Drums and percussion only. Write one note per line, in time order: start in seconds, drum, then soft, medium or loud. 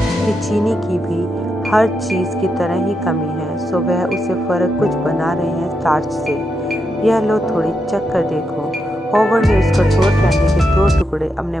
0.09 high conga medium
0.09 shaker soft
1.65 claves medium
2.10 claves medium
4.11 claves medium
6.26 claves medium
6.71 claves medium
8.74 claves medium
9.44 kick loud
9.44 shaker soft
9.73 low conga medium
9.73 shaker medium
9.91 shaker medium
10.02 cross-stick medium
10.02 shaker soft
10.18 low conga loud
10.30 kick medium
10.30 claves medium
10.30 shaker medium
10.46 high conga loud
10.46 shaker medium
10.59 kick loud
10.59 shaker medium
10.88 kick loud
10.88 shaker medium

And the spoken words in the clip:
कि चीनी की भी हर चीज़ की तरह ही कमी है, सो वह उसे फ़र्क कुछ बना रहे हैं स्टार्च से। यह लो थोड़ी चख कर देखो। होवर ने उस कठोर कैंडी के दो टुकड़े अपने